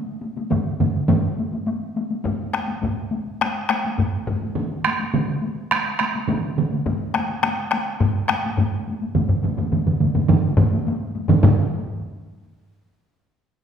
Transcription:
0.21 taiko high medium
0.36 taiko high medium
0.50 taiko low-mid medium
0.50 taiko mid medium
0.50 taiko high medium
0.80 taiko low-mid medium
0.80 taiko mid medium
0.80 taiko high medium
1.08 taiko low-mid loud
1.08 taiko mid loud
1.08 taiko high medium
1.38 taiko high medium
1.52 taiko high medium
1.66 taiko high medium
1.96 taiko high medium
2.10 taiko high medium
2.25 taiko low-mid medium
2.25 taiko high medium
2.53 taiko rim medium
2.53 taiko high medium
2.68 taiko high medium
2.82 taiko low-mid medium
2.82 taiko high medium
3.11 taiko high medium
3.41 taiko rim medium
3.41 taiko high medium
3.70 taiko rim medium
3.70 taiko high medium
3.85 taiko high medium
3.98 taiko low-mid medium
3.98 taiko high medium
4.28 taiko low-mid loud
4.28 taiko high medium
4.41 taiko high soft
4.56 taiko mid loud
4.56 taiko high medium
4.84 taiko rim medium
4.84 taiko high medium
4.99 taiko high medium
5.14 taiko mid medium
5.14 taiko high medium
5.42 taiko high medium
5.71 taiko rim medium
5.71 taiko high medium
5.99 taiko rim medium
5.99 taiko high soft
6.15 taiko high soft
6.29 taiko mid loud
6.29 taiko high medium
6.57 taiko mid medium
6.57 taiko high soft
6.72 taiko high soft
6.86 taiko low-mid loud
6.86 taiko high medium
7.14 taiko rim medium
7.14 taiko high medium
7.29 taiko high medium
7.43 taiko rim medium
7.43 taiko high medium
7.71 taiko rim medium
7.71 taiko high medium
8.00 taiko low-mid loud
8.00 taiko high medium
8.29 taiko rim medium
8.29 taiko high medium
8.45 taiko high soft
8.57 taiko low-mid loud
8.57 taiko high medium
8.88 taiko high soft
9.01 taiko high soft
9.15 taiko low-mid medium
9.15 taiko mid medium
9.15 taiko high medium
9.29 taiko low-mid medium
9.29 taiko mid medium
9.43 taiko low-mid medium
9.43 taiko mid medium
9.43 taiko high medium
9.57 taiko low-mid medium
9.57 taiko mid medium
9.57 taiko high medium
9.72 taiko low-mid medium
9.72 taiko mid medium
9.72 taiko high medium
9.86 taiko low-mid medium
9.86 taiko mid medium
10.00 taiko low-mid medium
10.00 taiko mid medium
10.00 taiko high medium
10.15 taiko low-mid medium
10.15 taiko mid medium
10.15 taiko high medium
10.29 taiko low-mid loud
10.29 taiko mid loud
10.29 taiko high medium
10.57 taiko low-mid loud
10.57 taiko mid medium
10.57 taiko high medium
10.73 taiko high medium
10.87 taiko high medium
11.15 taiko high medium
11.28 taiko low-mid loud
11.28 taiko mid loud
11.28 taiko high medium
11.43 taiko low-mid loud
11.43 taiko mid loud
11.43 taiko high medium

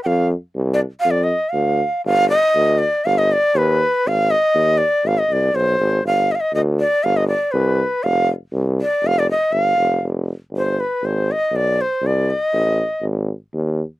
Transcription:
0.03 0.33 F2 loud
0.03 0.27 F5 medium
0.03 0.08 G5 medium
0.55 0.82 C2 loud
0.74 0.80 D5 medium
1.00 1.12 F5 loud
1.05 1.32 F2 medium
1.11 1.25 D5 medium
1.24 1.51 D#5 medium
1.50 1.81 D2 medium
1.50 2.02 F5 medium
2.05 2.32 G1 loud
2.05 2.28 F5 loud
2.29 2.80 D#5 loud
2.55 2.82 D2 loud
2.78 3.07 D5 loud
3.05 3.32 G1 medium
3.05 3.20 F5 loud
3.18 3.34 D#5 medium
3.32 3.58 D5 loud
3.55 3.82 D#2 loud
3.55 4.09 B4 medium
4.05 4.32 G#1 medium
4.05 4.32 F5 loud
4.31 4.79 D#5 medium
4.54 4.82 D#2 medium
4.78 5.08 D5 medium
5.05 5.18 G#1 loud
5.05 5.20 F5 medium
5.18 5.34 D#5 medium
5.30 5.51 C2 medium
5.30 5.57 D5 medium
5.54 5.76 B1 medium
5.54 6.04 C5 medium
5.80 6.01 G#1 medium
6.04 6.31 G1 medium
6.04 6.33 F5 medium
6.31 6.37 D#5 medium
6.31 6.42 F5 medium
6.40 6.53 D#5 medium
6.54 6.81 D2 loud
6.54 6.61 D#5 medium
6.80 7.05 D5 medium
7.04 7.31 G1 loud
7.04 7.18 F5 medium
7.17 7.27 D#5 medium
7.28 7.53 D5 medium
7.52 7.81 C2 loud
7.52 8.05 B4 medium
8.03 8.31 F1 loud
8.03 8.28 F5 medium
8.52 8.80 C2 loud
8.81 9.08 D5 medium
9.02 9.30 F1 medium
9.07 9.20 F5 loud
9.19 9.29 D5 medium
9.31 9.54 D#5 medium
9.51 9.75 G1 medium
9.51 10.03 F5 medium
9.77 10.00 F1 medium
10.03 10.30 F1 medium
10.51 10.79 G1 medium
10.57 10.81 C5 medium
10.80 11.07 B4 medium
11.02 11.30 G#1 medium
11.02 11.33 C5 medium
11.31 11.57 D#5 medium
11.51 11.80 B1 medium
11.56 11.83 D5 medium
11.81 12.08 C5 medium
12.02 12.30 C2 medium
12.06 12.32 D5 medium
12.30 13.05 D#5 medium
12.53 12.81 A1 medium
13.01 13.30 G#1 medium
13.53 13.81 D#2 medium

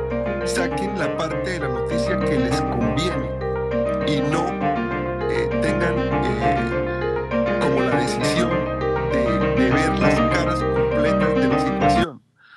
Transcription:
0.00 0.85 C2 medium
0.00 0.16 A#4 medium
0.11 0.22 A#3 medium
0.11 0.31 C5 medium
0.11 0.31 D5 medium
0.26 0.37 G#3 medium
0.26 0.46 F4 medium
0.41 0.52 F3 medium
0.41 0.61 A#4 medium
0.41 0.61 C5 medium
0.56 0.76 C4 medium
0.56 0.67 C4 medium
0.71 0.83 D3 medium
0.71 0.91 G#5 medium
0.86 0.97 G#3 medium
0.86 1.06 G#4 medium
1.01 4.45 C2 medium
1.01 1.12 D3 medium
1.01 1.20 C5 medium
1.01 1.21 D#5 medium
1.16 1.36 D#4 medium
1.31 1.42 D3 medium
1.31 1.51 C5 medium
1.61 1.81 G4 medium
1.61 1.81 A#4 medium
1.76 1.96 A#4 medium
1.91 2.02 A#3 medium
1.91 2.11 C5 medium
1.91 2.11 D5 medium
2.06 2.17 G3 medium
2.06 2.26 D#4 medium
2.21 2.32 D#3 medium
2.21 2.41 A#4 medium
2.21 2.41 C5 medium
2.36 2.47 C4 medium
2.36 2.56 C4 medium
2.51 2.62 D3 medium
2.51 2.71 D#4 medium
2.51 2.71 G5 medium
2.66 2.78 G3 medium
2.66 2.86 G4 medium
2.81 2.92 D3 medium
2.81 3.01 C5 medium
2.81 3.01 D#5 medium
2.96 3.16 D#4 medium
3.11 3.23 D3 medium
3.11 3.31 C5 medium
3.41 3.61 G4 medium
3.41 3.61 A#4 medium
3.56 3.75 A#4 medium
3.71 3.83 A#3 medium
3.71 3.91 C5 medium
3.71 3.91 D5 medium
3.85 3.98 G3 medium
3.85 4.05 D#4 medium
4.00 4.13 D#3 medium
4.00 4.21 A#4 medium
4.00 4.20 C5 medium
4.16 4.36 C4 medium
4.16 4.28 C4 medium
4.30 4.43 D3 medium
4.30 4.50 D#4 medium
4.30 4.51 G5 medium
4.45 4.57 G3 medium
4.45 4.65 G4 medium
4.60 8.05 C2 medium
4.60 4.72 D3 loud
4.60 4.80 C5 medium
4.60 4.81 F5 medium
4.76 4.87 A#3 medium
4.76 4.96 F4 medium
4.91 5.02 D3 medium
4.91 5.11 C5 medium
5.06 5.26 F4 medium
5.21 5.41 G#4 medium
5.21 5.41 A#4 medium
5.36 5.56 A#4 medium
5.51 5.62 A#3 medium
5.51 5.71 C5 medium
5.51 5.71 D5 medium
5.66 5.78 G#3 medium
5.66 5.86 F4 medium
5.81 5.93 F3 medium
5.81 6.01 A#4 medium
5.81 6.01 C5 medium
5.96 6.16 C4 medium
5.96 6.08 C4 medium
6.11 6.23 D3 medium
6.11 6.31 F4 medium
6.11 6.31 G#5 medium
6.26 6.38 G#3 medium
6.26 6.46 G#4 medium
6.41 6.53 D3 loud
6.41 6.61 C5 medium
6.41 6.61 F5 loud
6.56 6.68 A#3 medium
6.56 6.76 F4 loud
6.71 6.83 D3 medium
6.71 6.91 C5 medium
6.86 7.06 F4 medium
7.01 7.21 G#4 loud
7.01 7.21 A#4 medium
7.16 7.36 A#4 medium
7.31 7.43 A#3 medium
7.31 7.51 C5 medium
7.31 7.51 D5 medium
7.46 7.58 G#3 medium
7.46 7.66 F4 loud
7.61 7.73 F3 medium
7.61 7.81 A#4 medium
7.61 7.81 C5 medium
7.76 7.96 C4 medium
7.76 7.88 C4 loud
7.91 8.03 D3 medium
7.91 8.11 F4 medium
7.91 8.11 G#5 medium
8.06 8.18 G#3 medium
8.06 8.26 G#4 medium
8.21 11.65 C2 medium
8.21 8.33 D3 loud
8.21 8.41 C5 medium
8.21 8.41 D#5 loud
8.36 8.48 A#3 medium
8.36 8.56 D#4 medium
8.51 8.63 D3 medium
8.51 8.71 C5 medium
8.66 8.86 D#4 medium
8.81 9.01 G4 loud
8.81 9.01 A#4 medium
8.96 9.08 D#3 medium
8.96 9.16 A#4 medium
9.11 9.23 A#3 medium
9.11 9.30 C5 medium
9.11 9.31 D5 medium
9.26 9.38 G3 medium
9.26 9.46 D#4 medium
9.41 9.53 D#3 medium
9.41 9.61 A#4 medium
9.41 9.61 C5 medium
9.56 9.76 C4 medium
9.56 9.68 C4 loud
9.71 9.83 D3 medium
9.71 9.91 D#4 loud
9.71 9.91 G5 medium
9.86 9.98 G3 medium
9.86 10.06 G4 medium
10.01 10.13 D3 loud
10.01 10.21 C5 medium
10.01 10.21 D#5 loud
10.16 10.27 A#3 medium
10.16 10.36 D#4 loud
10.31 10.42 D3 medium
10.31 10.51 C5 loud
10.31 10.51 C5 medium
10.46 10.66 D#4 medium
10.61 10.81 G4 loud
10.61 10.81 A#4 medium
10.76 10.87 D#3 medium
10.76 10.96 A#4 medium
10.91 11.02 A#3 loud
10.91 11.11 C5 medium
10.91 11.11 D5 loud
11.06 11.17 G3 medium
11.06 11.26 D#4 loud
11.20 11.32 D#3 medium
11.20 11.41 A#4 medium
11.20 11.41 C5 medium
11.35 11.47 C4 loud
11.35 11.56 C4 medium
11.50 11.62 D3 medium
11.50 11.71 D#4 medium
11.50 11.71 G5 medium
11.66 11.77 G3 medium
11.66 11.86 G4 medium
11.80 12.04 C2 medium
11.80 11.92 D3 loud
11.80 12.01 C5 medium
11.80 12.01 F5 loud
11.96 12.04 A#3 medium
11.96 12.04 F4 loud

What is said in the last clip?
saquen la parte de la noticia que les conviene y no eh, tengan eh, como la decisión de, de ver las caras completas de la situación.